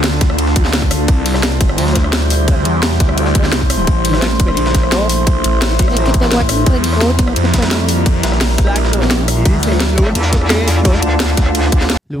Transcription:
Already playing: D2 D4 F4 A4
0.04 snare, closed hi-hat, ride
0.12 snare
0.21 kick, snare, closed hi-hat, ride
0.30 cross-stick
0.38 closed hi-hat, ride
0.47 snare
0.56 kick, closed hi-hat, ride
0.65 snare
0.73 snare, closed hi-hat, ride
0.82 kick
0.91 cross-stick, open hi-hat, ride
1.08 C2 G3 E4 C5, kick, closed hi-hat, ride
1.26 closed hi-hat, open hi-hat
1.34 cross-stick, snare
1.43 snare, closed hi-hat, ride
1.52 ride
1.61 G1, kick, closed hi-hat, ride
1.69 cross-stick
1.78 D2, closed hi-hat, open hi-hat
1.87 snare
1.95 kick, snare, closed hi-hat, ride
2.04 cross-stick
2.13 snare, closed hi-hat, ride
2.30 open hi-hat, ride
2.48 kick, closed hi-hat, ride
2.65 E2, closed hi-hat, ride
2.83 snare, closed hi-hat, ride
2.91 snare
3.00 D2, kick, snare, closed hi-hat, ride
3.09 cross-stick
3.18 closed hi-hat, ride
3.26 snare
3.35 kick, closed hi-hat, ride
3.44 snare
3.52 C2, snare, closed hi-hat, ride
3.61 kick
3.70 cross-stick, open hi-hat, ride
3.87 A1 A3, kick, closed hi-hat, ride
4.05 closed hi-hat, open hi-hat
4.13 cross-stick, snare
4.22 snare, closed hi-hat, ride
4.31 ride
4.40 E1, kick, closed hi-hat, ride
4.48 cross-stick
4.57 A#1, closed hi-hat, ride
4.66 snare
4.75 kick, snare, closed hi-hat, ride
4.83 cross-stick
4.92 snare, closed hi-hat, ride
5.09 open hi-hat, ride
5.27 kick, closed hi-hat, ride
5.44 A1, closed hi-hat, ride
5.62 snare, closed hi-hat, ride
5.70 snare
5.79 kick, snare, closed hi-hat, ride
5.88 cross-stick
5.97 closed hi-hat, ride
6.05 snare
6.14 kick, closed hi-hat, ride
6.23 snare
6.32 snare, closed hi-hat, ride
6.40 kick
6.49 cross-stick, open hi-hat, ride
6.66 E2 G3 A#4, kick, closed hi-hat, ride
6.84 closed hi-hat, open hi-hat
6.93 cross-stick, snare
7.01 snare, closed hi-hat, ride
7.10 ride
7.19 A#1, kick, closed hi-hat, ride
7.28 cross-stick
7.36 F2, closed hi-hat, ride
7.45 snare
7.54 kick, snare, closed hi-hat, ride
7.62 cross-stick, snare, ride
7.71 snare, closed hi-hat, ride
7.89 open hi-hat, ride
8.06 kick, closed hi-hat, ride
8.23 A#1, snare, closed hi-hat, ride
8.32 cross-stick, snare
8.41 snare, closed hi-hat, ride
8.50 snare
8.58 kick, snare, closed hi-hat, ride
8.67 cross-stick
8.76 closed hi-hat, ride
8.84 snare
8.93 closed hi-hat, ride
9.02 snare
9.11 snare, closed hi-hat, ride
9.28 cross-stick, open hi-hat, ride
9.45 D2 D4 F4 A4, kick, closed hi-hat, ride
9.63 closed hi-hat, open hi-hat
9.72 cross-stick, snare
9.80 snare, closed hi-hat, ride
9.89 ride
9.98 A1, kick, closed hi-hat, ride
10.07 cross-stick
10.15 E2, closed hi-hat, ride
10.24 snare
10.33 kick, snare, closed hi-hat, ride
10.41 cross-stick
10.50 snare, closed hi-hat, ride
10.68 open hi-hat, ride
10.85 kick, closed hi-hat, ride
11.02 D2, closed hi-hat, ride
11.20 snare, closed hi-hat, ride
11.29 snare
11.37 kick, snare, closed hi-hat, ride
11.46 cross-stick
11.55 closed hi-hat, ride
11.64 snare
11.72 kick, closed hi-hat, ride
11.81 snare
11.90 snare, closed hi-hat, ride

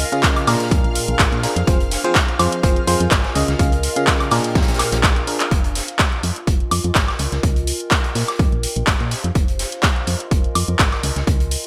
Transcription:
Already playing: F4 A#4 D#5 F5 G#5 F6
0.12 C#3 C#4 F4 G#4 F5, closed hi-hat
0.23 kick, snare, clap, closed hi-hat
0.36 closed hi-hat, high woodblock
0.47 A#2 D4 F4 G#4 A#4, snare, open hi-hat, high woodblock
0.56 G5
0.60 snare, closed hi-hat
0.71 F2, kick, closed hi-hat
0.84 A#1, closed hi-hat
0.95 closed hi-hat, open hi-hat
1.02 C5 F5
1.08 A#1, closed hi-hat
1.19 G#1, kick, snare, clap, closed hi-hat
1.32 A#2, closed hi-hat
1.43 D4 F4 G#4 A#4, snare, closed hi-hat, open hi-hat
1.56 F2, closed hi-hat
1.67 F1 F3 C4 F4 G#4 C5, kick, closed hi-hat
1.80 D#5, closed hi-hat
1.91 snare, closed hi-hat, open hi-hat
2.02 F3 C4 F4 G#4 C5 G#5, closed hi-hat
2.15 A#4, kick, snare, clap, closed hi-hat
2.28 closed hi-hat
2.39 F2 F3 C4 F4 G#4 C5, closed hi-hat, open hi-hat, high woodblock
2.52 closed hi-hat
2.63 F1 F3 C4 F4 G#4 C5, kick, closed hi-hat
2.76 closed hi-hat
2.87 F2 F3 C4 F4 G#4 C5, closed hi-hat, open hi-hat
3.00 F2, closed hi-hat
3.11 G#1, kick, snare, clap, closed hi-hat
3.24 snare, closed hi-hat
3.35 C#2 C#3 C#4 F4 G#4 D#5, closed hi-hat, open hi-hat
3.48 C#2, snare, closed hi-hat
3.59 C#2 C#3 C#4 F4 G#4 F5, kick, closed hi-hat
3.72 closed hi-hat
3.79 G5
3.83 closed hi-hat, open hi-hat
3.96 C#3 C#4 F4 G#4 F5, closed hi-hat
4.07 kick, snare, clap, closed hi-hat
4.20 closed hi-hat, high woodblock
4.31 A#2 D4 F4 G#4 A#4, snare, open hi-hat, high woodblock
4.44 closed hi-hat
4.55 F2, kick, snare, closed hi-hat
4.62 snare, closed hi-hat
4.68 A#1, snare, closed hi-hat
4.74 snare, closed hi-hat
4.79 snare, clap, closed hi-hat, open hi-hat, high woodblock
4.86 C5 F5
4.92 A#1, snare, closed hi-hat
5.03 kick, snare, clap, closed hi-hat
5.16 closed hi-hat
5.27 D4 F4 G#4 A#4, open hi-hat
5.40 clap, closed hi-hat
5.51 F1 F4, kick, closed hi-hat
5.64 closed hi-hat
5.75 snare, closed hi-hat, open hi-hat
5.88 closed hi-hat
5.98 A#4, kick, snare, clap, closed hi-hat
6.06 D#5 G#5
6.12 closed hi-hat
6.23 F2, closed hi-hat, open hi-hat
6.36 closed hi-hat
6.47 F1, kick, closed hi-hat
6.60 closed hi-hat
6.71 F2, closed hi-hat, open hi-hat, high woodblock
6.84 F2, closed hi-hat
6.95 G#1, kick, snare, clap, closed hi-hat
7.08 snare, closed hi-hat, high woodblock
7.19 C#2, closed hi-hat, open hi-hat
7.32 C#2, snare, closed hi-hat
7.43 C#2, kick, closed hi-hat
7.56 closed hi-hat
7.63 G5
7.67 closed hi-hat, open hi-hat
7.80 closed hi-hat
7.91 kick, snare, clap, closed hi-hat
8.04 closed hi-hat
8.15 A#2 D4, snare, open hi-hat
8.28 snare, closed hi-hat, high woodblock
8.34 G4
8.39 F2, kick, closed hi-hat
8.52 A#1, closed hi-hat
8.63 closed hi-hat, open hi-hat
8.70 C5 F5
8.76 A#1, closed hi-hat
8.87 G#1, kick, snare, clap, closed hi-hat
9.00 A#2, closed hi-hat
9.11 snare, closed hi-hat, open hi-hat
9.24 F2, closed hi-hat
9.35 F1 F4, kick, closed hi-hat
9.48 closed hi-hat
9.59 snare, closed hi-hat, open hi-hat
9.66 A#4
9.72 closed hi-hat
9.77 D#5
9.83 kick, snare, clap, closed hi-hat
9.96 closed hi-hat
10.07 F2 G#5, closed hi-hat, open hi-hat
10.20 closed hi-hat
10.31 F1, kick, closed hi-hat
10.44 closed hi-hat
10.55 F2, closed hi-hat, open hi-hat, high woodblock
10.68 F2, closed hi-hat
10.79 G#1, kick, snare, clap, closed hi-hat
10.92 snare, closed hi-hat, high woodblock
11.03 C#2, closed hi-hat, open hi-hat
11.16 C#2, snare, closed hi-hat
11.26 C#2 G5, kick, closed hi-hat
11.40 closed hi-hat
11.51 closed hi-hat, open hi-hat

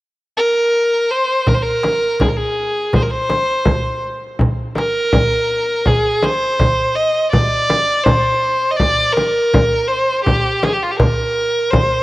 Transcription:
0.37 A#4
1.11 C5
1.47 A#4, darbuka dum, frame drum
1.54 C5
1.62 A#4
1.83 darbuka tek, frame drum
2.20 G#4, darbuka dum, frame drum
2.28 A#4
2.36 G#4
2.93 C5, darbuka dum, frame drum
3.02 A#4
3.10 C5
3.30 darbuka tek, frame drum
3.65 frame drum, darbuka dum
3.86 darbuka ka
4.39 frame drum, darbuka dum
4.75 A#4, darbuka tek, frame drum
5.13 frame drum, darbuka dum
5.85 G#4, frame drum, darbuka dum
6.22 C5, darbuka tek, frame drum
6.60 frame drum, darbuka dum
6.79 darbuka ka
6.96 D#5
7.31 D5, frame drum, darbuka dum
7.70 darbuka tek, frame drum
8.04 C5, frame drum, darbuka dum
8.71 D#5
8.76 D5, frame drum
8.81 darbuka dum
9.13 A#4
9.17 darbuka tek, frame drum
9.54 darbuka dum, frame drum
9.72 darbuka ka
9.88 C5
10.24 G4, darbuka dum, frame drum
10.63 G#4, darbuka tek, frame drum
10.73 G4
10.82 F4, darbuka ka
10.91 G4
10.99 A#4, frame drum, darbuka dum
11.38 darbuka ka
11.71 C5, frame drum, darbuka dum
11.92 darbuka ka

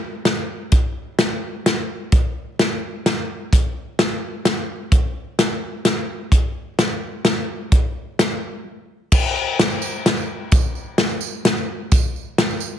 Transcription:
0.25 snare, closed hi-hat
0.72 kick, closed hi-hat
1.19 snare, closed hi-hat
1.66 snare, closed hi-hat
2.12 kick, closed hi-hat
2.59 snare, closed hi-hat
3.06 snare, closed hi-hat
3.53 kick, closed hi-hat
3.99 snare, closed hi-hat
4.45 snare, closed hi-hat
4.92 kick, closed hi-hat
5.39 snare, closed hi-hat
5.85 snare, closed hi-hat
6.32 kick, closed hi-hat
6.79 snare, closed hi-hat
7.25 snare, closed hi-hat
7.72 kick, closed hi-hat
8.19 snare, closed hi-hat
9.12 kick, crash, tambourine
9.36 tambourine
9.59 snare, closed hi-hat
9.70 tambourine
9.82 tambourine
10.06 snare, closed hi-hat
10.17 tambourine
10.52 kick, closed hi-hat, tambourine
10.75 tambourine
10.98 snare, closed hi-hat
11.09 tambourine
11.21 tambourine
11.45 snare, closed hi-hat
11.57 tambourine
11.92 kick, closed hi-hat, tambourine
12.16 tambourine
12.38 snare, closed hi-hat
12.50 tambourine
12.60 tambourine

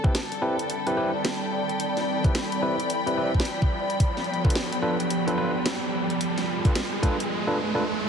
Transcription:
Already playing: G3 C4 A4 D5, riser
0.04 C4 E4 G4 B4 G5, kick
0.15 snare, closed hi-hat
0.32 cross-stick, closed hi-hat
0.42 C4 E4 G4 B4
0.46 B5
0.59 closed hi-hat
0.70 closed hi-hat
0.87 C4 E4 G4 B4, closed hi-hat
0.97 C4 E4 G4 B4, cross-stick
1.25 snare, closed hi-hat
1.69 closed hi-hat
1.80 closed hi-hat
1.97 snare, closed hi-hat
2.24 C4 E4 G4 B4, kick, closed hi-hat
2.35 snare, closed hi-hat
2.52 cross-stick, closed hi-hat
2.62 C4 E4 G4 B4
2.80 closed hi-hat
2.90 closed hi-hat
3.07 C4 E4 G4 B4, closed hi-hat
3.17 C4 E4 G4 B4
3.34 kick
3.40 snare
3.45 closed hi-hat
3.62 kick
3.90 closed hi-hat
4.00 F3 B3 G4, kick, closed hi-hat
4.17 snare, closed hi-hat
4.24 closed hi-hat
4.34 closed hi-hat
4.44 D4 F4 A4 B4, kick
4.50 closed hi-hat
4.55 snare
4.72 cross-stick, closed hi-hat
4.82 D4 F4 A4 B4
5.00 closed hi-hat
5.10 closed hi-hat
5.27 D4 F4 A4 B4, closed hi-hat
5.38 D4 F4 A4 B4, cross-stick
5.66 snare, closed hi-hat
6.10 closed hi-hat
6.21 F4, closed hi-hat
6.38 snare, closed hi-hat
6.65 D4 F4 A4 B4, kick, closed hi-hat
6.75 snare, closed hi-hat
6.93 cross-stick
7.03 D4 F4 A4 B4, kick, closed hi-hat
7.20 closed hi-hat
7.47 D4 F4 A4 B4
7.75 D4 F4 A4 B4

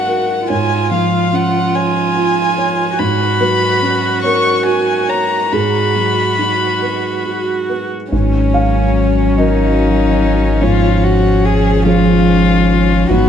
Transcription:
Already playing: G#2 F#3 C#4 F#4 A#4 D#5 F5 F#5
0.07 A#4
0.50 G#2 F4 C#5 G#5
0.91 F3 F5
1.33 C#4 F#5
1.75 C#5 G#5
2.17 F4
2.58 C#5
2.99 G#2 F#4 B5
3.40 F#3 B4
3.82 C#4
4.22 A#4 C#5 C#6
4.65 F#4 G#5
5.09 C#5 A#5
5.52 G#2 F#4 G#4 B5
5.96 F#3
6.39 D#4
6.82 B4
7.25 F#4
7.69 B4
8.12 G#1 G#2 F#3 C#4
8.54 F5
9.37 F#3 C#4 D#4 A#4 D#5
10.62 G#2 F3 F4 C#5
11.03 F#4
11.45 G#4
11.86 F3 C#4 F4 G#4
13.09 G#1 G#2 F#3 B3 F#4

